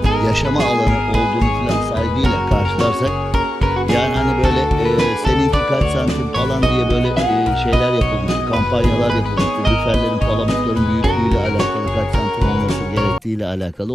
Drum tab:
RD |xxxxxxxx|xxxxxxxx|xxxxxxxx|xxxxxxxx|
HH |--------|--------|-------o|p-------|
SD |--o---o-|--o---o-|--o---o-|--o---o-|
BD |o--ooo--|oo--oo--|oo-ooo--|oo--oo--|

RD |xxxxxxxx|xxxxxxxx|
HH |--------|--------|
SD |--o---o-|--o---o-|
BD |o--ooo--|oo--oo--|